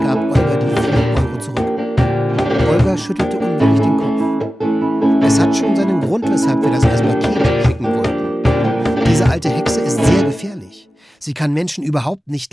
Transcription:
Already playing: E3 A3 C#4 E4 A4
0.14 E3 A3 C#4 E4 A4
0.34 A#2 D3 F3 A#3 D4 G4, muted nylon-string guitar stroke, cajon bass
0.56 cajon slap
0.66 D3 G3 D4 G4
0.71 D3 G3 D4 G4
0.75 A#2 D3 F3 G3 A#3 D4 G4, cajon slap
0.83 D3 F3 A#3 D4 G4
0.87 D3 F3 A#3 D4 G4
0.92 D3 F3 A#3 D4 G4
0.96 A#2 D3 F3 G3 A#3 D4 G4, cajon bass
1.16 A#2 D3 G3 D4 G4, muted nylon-string guitar stroke, cajon bass, cajon slap
1.37 G3 D4 G4
1.56 F3 A#3 D4 G4, muted nylon-string guitar stroke, cajon slap
1.77 F3 A#3 D4 G4
1.97 A#2 D3 F3 A#3 D4 G4, muted nylon-string guitar stroke, cajon bass
2.29 D3 G3 D4 G4
2.33 D3 G3 D4 G4
2.38 A#2 D3 F3 G3 A#3 D4 G4, cajon slap
2.45 D3 F3 A#3 D4 G4
2.49 D3 F3 A#3 D4 G4
2.54 D3 F3 A#3 D4 G4
2.58 A#2 D3 F3 G3 A#3 D4 G4, cajon bass
2.78 A#2 D3 G3 D4 G4, muted nylon-string guitar stroke, cajon bass
2.99 G3 D4 G4
3.19 F3 A#3 D4 G4, muted nylon-string guitar stroke, cajon slap
3.39 F3 A#3 D4 G4, cajon slap
3.59 A2 C#3 E3 A3 C#4 E4 A4
3.79 E3 A3 C#4 E4 A4
3.99 E3 A3 C#4 E4 A4
4.20 A3 C#4 E4
4.40 muted nylon-string guitar stroke
4.60 E3 A3 C#4 A4
4.81 A3 C#4 E4
5.01 E3 A3 C#4 E4 A4
5.21 A2 C#3 E3 A3 C#4 E4 A4
5.41 E3 A3 C#4 E4 A4
5.61 E3 A3 C#4 E4 A4
5.81 A3 C#4 E4
6.03 muted nylon-string guitar stroke
6.22 E3 A3 C#4 A4
6.42 A3 C#4 E4
6.62 E3 A3 C#4 E4 A4
6.82 A#2 D3 F3 G3 A#3 D4 G4, cajon bass
6.94 D3 G3 D4 G4
6.98 D3 G3 D4 G4
7.03 A#2 D3 F3 G3 A#3 D4 G4
7.23 F3 G3 A#3 D4 G4, cajon slap
7.35 D3 F3 A#3 D4 G4
7.39 D3 F3 A#3 D4 G4
7.44 A#2 D3 F3 A#3 D4 G4, cajon bass
7.64 muted nylon-string guitar stroke, cajon bass
7.84 F3 A#3 D4 G4
8.03 D3 F3 G3 A#3 D4 G4, cajon slap
8.24 G3 D4 G4, cajon slap
8.44 A#2 D3 F3 G3 A#3 D4 G4, cajon bass
8.55 D3 G3 D4 G4
8.59 D3 G3 D4 G4
8.64 A#2 D3 F3 G3 A#3 D4 G4
8.84 F3 G3 A#3 D4 G4, cajon slap
8.96 D3 F3 A#3 D4 G4
9.00 D3 F3 A#3 D4 G4
9.05 A#2 D3 F3 A#3 D4 G4, cajon bass
9.25 muted nylon-string guitar stroke, cajon bass
9.45 F3 A#3 D4 G4
9.65 D3 F3 G3 A#3 D4 G4, cajon slap
9.85 G3 D4 G4
9.97 C#3 E3 A3 C#4 E4 A4
10.01 C#3 E3 A3 C#4 E4 A4
10.06 A2 C#3 E3 A3 C#4 E4 A4, cajon bass

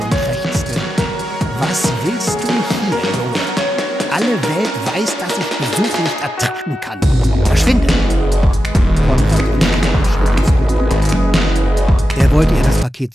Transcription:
Already playing: riser
0.01 closed hi-hat
0.11 F#3 F#4 A#4 C#5, kick, snare, closed hi-hat
0.33 closed hi-hat
0.45 snare
0.55 kick, closed hi-hat
0.66 closed hi-hat
0.69 closed hi-hat
0.73 snare, closed hi-hat
0.98 A#4, kick, snare, closed hi-hat
1.19 closed hi-hat
1.41 kick, closed hi-hat
1.62 snare, closed hi-hat
1.74 closed hi-hat
1.84 A#4, kick, snare, closed hi-hat
2.06 closed hi-hat
2.27 G#4, kick, closed hi-hat
2.39 closed hi-hat
2.42 closed hi-hat
2.45 snare, closed hi-hat
2.70 kick, snare, closed hi-hat
2.92 A#4, closed hi-hat
3.04 snare
3.14 kick, closed hi-hat
3.35 snare, closed hi-hat
3.47 closed hi-hat
3.57 C#5, kick, snare, closed hi-hat
3.78 snare, closed hi-hat
4.00 kick, snare, closed hi-hat
4.11 closed hi-hat
4.14 closed hi-hat
4.18 snare, closed hi-hat
4.43 A#4, kick, snare, closed hi-hat
4.65 snare, closed hi-hat
4.86 kick, snare, closed hi-hat
5.08 snare, closed hi-hat
5.19 closed hi-hat
5.29 A#4, kick, snare, closed hi-hat
5.41 snare
5.51 snare, closed hi-hat
5.63 snare
5.73 G#4, kick, snare, closed hi-hat
5.84 snare, closed hi-hat
5.87 closed hi-hat
5.91 snare, closed hi-hat
6.06 snare
6.37 F#4
7.02 G#1 G#3 G#4 B4 D#5, kick, closed hi-hat, crash, sub drop
7.24 closed hi-hat
7.45 G#1, closed hi-hat
7.57 closed hi-hat
7.60 closed hi-hat
7.64 F#1, finger snap, closed hi-hat
7.89 snare, closed hi-hat
8.10 closed hi-hat
8.32 closed hi-hat
8.43 kick
8.53 closed hi-hat
8.65 finger snap, closed hi-hat
8.75 D#1, kick, closed hi-hat
8.96 closed hi-hat
9.18 G#1, closed hi-hat
9.29 closed hi-hat
9.32 closed hi-hat
9.36 G#1, finger snap, closed hi-hat
9.61 F#1, snare, closed hi-hat
9.73 finger snap
9.83 finger snap, snare, closed hi-hat
9.94 F#1, kick
10.04 closed hi-hat
10.26 closed hi-hat
10.37 G#1, finger snap, closed hi-hat
10.47 G#1, kick, closed hi-hat
10.69 closed hi-hat
10.91 G#1, closed hi-hat
11.02 closed hi-hat
11.05 closed hi-hat
11.09 F#1, finger snap, closed hi-hat
11.34 snare, closed hi-hat
11.56 closed hi-hat
11.77 closed hi-hat
11.88 kick
11.99 closed hi-hat
12.10 finger snap, closed hi-hat
12.20 D#1, kick, closed hi-hat
12.42 closed hi-hat
12.63 G#1, closed hi-hat
12.75 closed hi-hat
12.78 closed hi-hat

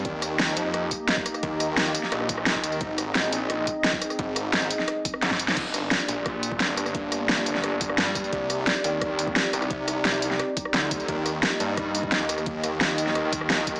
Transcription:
Already playing: D#4
0.05 D#2 A#3 G4 D#5, kick, closed hi-hat
0.22 cross-stick, closed hi-hat, tambourine
0.39 snare, closed hi-hat
0.48 tambourine
0.57 F2, closed hi-hat, tambourine
0.74 cross-stick, closed hi-hat
0.91 kick, closed hi-hat, tambourine
1.08 snare, closed hi-hat
1.17 kick
1.26 cross-stick, closed hi-hat, tambourine
1.34 cross-stick, tambourine
1.43 D#2, kick, closed hi-hat
1.60 cross-stick, closed hi-hat, tambourine
1.77 snare, closed hi-hat
1.86 tambourine
1.95 closed hi-hat, tambourine
2.03 snare
2.12 A#1, cross-stick, closed hi-hat
2.20 cross-stick
2.29 kick, closed hi-hat, tambourine
2.38 cross-stick
2.46 snare, closed hi-hat
2.55 kick
2.64 D#2, closed hi-hat, tambourine
2.72 tambourine
2.81 G#1 C4 G#4, kick, closed hi-hat
2.98 cross-stick, closed hi-hat, tambourine
3.15 snare, closed hi-hat
3.24 tambourine
3.33 A#1, closed hi-hat, tambourine
3.50 cross-stick, closed hi-hat
3.67 kick, closed hi-hat, tambourine
3.84 snare, closed hi-hat
3.93 kick
4.02 cross-stick, closed hi-hat, tambourine
4.10 cross-stick, tambourine
4.19 G#1, kick, closed hi-hat
4.36 cross-stick, closed hi-hat, tambourine
4.53 snare, closed hi-hat
4.62 tambourine
4.71 closed hi-hat, tambourine
4.79 snare
4.88 cross-stick, closed hi-hat
5.05 kick, closed hi-hat, tambourine
5.14 cross-stick
5.22 G#1, snare, closed hi-hat
5.31 kick, snare
5.39 G#1, closed hi-hat, tambourine
5.48 snare, tambourine
5.57 G1 A#3 D4 G4 D5, kick, closed hi-hat, crash
5.74 cross-stick, closed hi-hat, tambourine
5.91 snare, closed hi-hat
6.00 tambourine
6.08 A#1, closed hi-hat, tambourine
6.26 kick, cross-stick, closed hi-hat
6.43 closed hi-hat, tambourine
6.52 kick
6.60 G1, snare, closed hi-hat
6.77 cross-stick, closed hi-hat, tambourine
6.86 cross-stick, tambourine
6.95 kick, closed hi-hat
7.12 cross-stick, closed hi-hat, tambourine
7.29 snare, closed hi-hat
7.38 tambourine
7.46 closed hi-hat, tambourine
7.55 snare
7.64 cross-stick, closed hi-hat
7.81 kick, closed hi-hat, tambourine
7.89 cross-stick
7.98 G2, snare, closed hi-hat
8.15 kick, closed hi-hat, tambourine
8.24 tambourine
8.32 C2 C4 D#4, kick, closed hi-hat
8.50 cross-stick, closed hi-hat, tambourine
8.67 snare, closed hi-hat
8.76 tambourine
8.84 D#2, closed hi-hat, tambourine
9.02 kick, cross-stick, closed hi-hat
9.19 closed hi-hat, tambourine
9.27 kick
9.36 snare, closed hi-hat
9.53 C2, cross-stick, closed hi-hat, tambourine
9.62 cross-stick, tambourine
9.70 kick, closed hi-hat
9.88 cross-stick, closed hi-hat, tambourine
10.05 snare, closed hi-hat
10.14 tambourine
10.22 closed hi-hat, tambourine
10.31 snare
10.39 cross-stick, closed hi-hat
10.57 kick, closed hi-hat, tambourine
10.65 cross-stick
10.74 D2, snare, closed hi-hat
10.91 kick, closed hi-hat, tambourine
11.00 tambourine
11.08 D#2 A#3 D#5, kick, closed hi-hat
11.26 cross-stick, closed hi-hat, tambourine
11.43 snare, closed hi-hat
11.52 tambourine
11.60 G2, closed hi-hat, tambourine
11.77 kick, cross-stick, closed hi-hat
11.95 closed hi-hat, tambourine
12.03 kick
12.12 D#2, snare, closed hi-hat
12.29 cross-stick, closed hi-hat, tambourine
12.38 cross-stick, tambourine
12.46 kick, closed hi-hat
12.64 cross-stick, closed hi-hat, tambourine
12.81 snare, closed hi-hat
12.89 tambourine
12.98 closed hi-hat, tambourine
13.07 snare
13.15 cross-stick, closed hi-hat
13.33 kick, closed hi-hat, tambourine
13.41 cross-stick
13.50 D#2, snare, closed hi-hat
13.67 kick, closed hi-hat, tambourine
13.76 tambourine

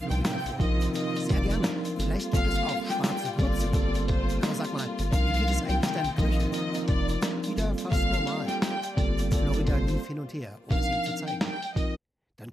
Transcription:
Already playing: C3 D#3 F3 A#3 C4 D4 D#4 F4 A#4
0.10 C2 G5, closed hi-hat, shaker
0.24 G5, snare, closed hi-hat, shaker
0.45 A#1, closed hi-hat, shaker
0.59 A#1 F3 C4 D#4 F4 A#4 D#5, kick, closed hi-hat
0.80 closed hi-hat, shaker
0.93 F3 C4 D#4 F4 A#4 D#5, closed hi-hat, shaker
1.15 closed hi-hat, shaker
1.29 F1 D5, kick, closed hi-hat
1.50 closed hi-hat, shaker
1.62 F3 C4 D4 D#4 A#4, snare, closed hi-hat, shaker
1.85 closed hi-hat, shaker
1.97 G1 G3 A#3 C4 F4 A4, closed hi-hat, shaker
2.20 closed hi-hat, shaker
2.32 G1 G3 A#3 C4 F4 A4 F5, kick, closed hi-hat, shaker
2.54 closed hi-hat, shaker
2.69 closed hi-hat
2.89 G5, snare, closed hi-hat, shaker
3.04 G5, snare, closed hi-hat, shaker
3.25 closed hi-hat, shaker
3.37 G1 G3 A#3 C4 F4 A4 D5, kick, closed hi-hat
3.60 closed hi-hat, shaker
3.72 G3 A#3 C4 F4 A4 D5, kick, closed hi-hat, shaker
3.94 closed hi-hat, shaker
4.08 C5, kick, closed hi-hat
4.29 closed hi-hat, shaker
4.43 snare, closed hi-hat, shaker
4.64 closed hi-hat, shaker
4.78 closed hi-hat, shaker
4.99 G1, closed hi-hat, shaker
5.11 C2 C3 D#3 F3 C4 D4 D#4 A#4 F5, kick, closed hi-hat, shaker
5.34 closed hi-hat, shaker
5.48 closed hi-hat
5.68 C2 G5, closed hi-hat, shaker
5.82 G5, snare, closed hi-hat, shaker
6.04 A#1, closed hi-hat, shaker
6.17 A#1 F3 C4 D#4 F4 A#4 D#5, kick, closed hi-hat
6.39 closed hi-hat, shaker
6.51 F3 C4 D#4 F4 A#4 D#5, closed hi-hat, shaker
6.74 closed hi-hat, shaker
6.87 F1 D5, kick, closed hi-hat
7.08 closed hi-hat, shaker
7.20 F3 C4 D4 D#4 A#4, snare, closed hi-hat, shaker
7.43 closed hi-hat, shaker
7.55 G1 G3 A#3 C4 F4 A4, closed hi-hat, shaker
7.78 closed hi-hat, shaker
7.90 G1 G3 A#3 C4 F4 A4 F5, kick, closed hi-hat, shaker
8.13 closed hi-hat, shaker
8.27 closed hi-hat
8.47 G5, snare, closed hi-hat, shaker
8.61 G5, snare, closed hi-hat, shaker
8.83 closed hi-hat, shaker
8.96 G1 G3 A#3 C4 F4 A4 D5, kick, closed hi-hat
9.18 closed hi-hat, shaker
9.30 G3 A#3 C4 F4 A4 D5, kick, closed hi-hat, shaker
9.53 closed hi-hat, shaker
9.65 C5, kick, closed hi-hat
9.87 closed hi-hat, shaker
10.69 F3 C4 D4 D#4 A#4 F5, kick, closed hi-hat
10.93 closed hi-hat
11.06 closed hi-hat
11.26 G5, closed hi-hat
11.41 G5, snare, closed hi-hat
11.62 closed hi-hat
11.75 F3 C4 D#4 F4 A#4 D#5, kick, closed hi-hat

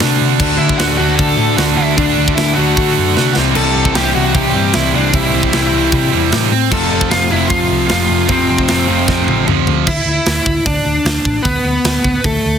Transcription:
Already playing: D3 A3 D4 F#4
0.00 C3 D3 A3 D4, snare
0.21 C3
0.39 D2 D3 A3 D4 F#4, kick, crash
0.58 D2 E4 E5
0.69 kick
0.78 D2 F#4 F#5, snare, open hi-hat
0.97 D2 A3 D4 F#4 F#5
1.02 D3
1.16 D2 A4 A5, kick, open hi-hat
1.39 A2
1.56 D2 D3 A3 D4 F#4 F#5, snare, open hi-hat
1.76 D2 E4 E5
1.96 D2 D3 A3 D4 D5, kick, open hi-hat
2.02 F#4
2.17 D2
2.28 kick
2.35 D2 E4 E5, snare, open hi-hat
2.53 D2 D4 F#4 F#5
2.57 D3 A3 D4
2.77 D3, kick, open hi-hat
2.98 F#2
3.14 C3 D3 A3 D4, snare
3.35 C2 C3 E3 G3 C4, snare
3.39 E4
3.55 C2 A4 A5, crash
3.76 C2
3.85 kick
3.94 C2 C3 E3 G3 C4 G4 G5, snare, open hi-hat
3.98 C4 E4
4.15 C2 F#4 F#5
4.35 C2 G4 G5, kick, open hi-hat
4.53 G2 C3 G3 C4
4.73 C2 E4 E5, snare, open hi-hat
4.93 C2 C3 E3 G3 C4 D4 D5
4.98 E4
5.14 C2 E4 E5, kick, open hi-hat
5.33 C2
5.43 kick
5.53 C2 C3 E3 G3 C4, snare, open hi-hat
5.57 E4
5.73 C2
5.92 C3, kick, open hi-hat
6.12 E2 C3 G3 C4
6.32 A2, snare, open hi-hat
6.52 A2
6.71 F1 F2 C3 F3 A3 C4 F4 A4 A5, kick, crash
6.91 F1
7.01 kick
7.10 F1 F4 F5, snare, open hi-hat
7.30 F1 F2 C3 F3 A3 C4 E4 F4 E5
7.48 F1 F4 F5, kick, open hi-hat
7.71 C2
7.88 F1 F2 C3 F4 F5, snare, open hi-hat
7.92 F3
8.09 F1
8.27 F1 F2 C3 F3 A3 C4, kick, open hi-hat
8.31 C4 F4 C5
8.50 F1
8.58 kick
8.68 F1, snare, open hi-hat
8.86 F1 F2 C3 F3 A3 C4 F4
8.91 F3
9.08 F2, kick, snare
9.27 A1, high tom
9.45 D2 F2 C3 F3, mid tom
9.67 D2, floor tom
9.87 D2 E4 E5, kick, crash
10.06 D2
10.26 D2, snare, open hi-hat
10.46 D2, kick
10.66 D2 D4 D5, kick, open hi-hat
10.85 D2
11.05 D2, snare, open hi-hat
11.25 A1, kick
11.43 D2 B3 B4, kick, open hi-hat
11.64 D2
11.84 D2, snare, open hi-hat
12.04 D2, kick
12.24 D2 A3 A4, kick, open hi-hat
12.45 D2

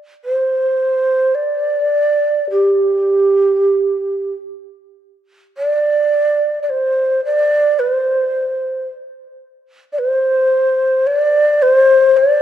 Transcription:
0.25 C5
1.35 D5
2.51 G4
5.58 D5
6.63 D5
6.70 C5
7.25 D5
7.79 B4
7.91 C5
9.93 D5
9.99 C5
11.07 D5
11.62 C5
12.17 D5

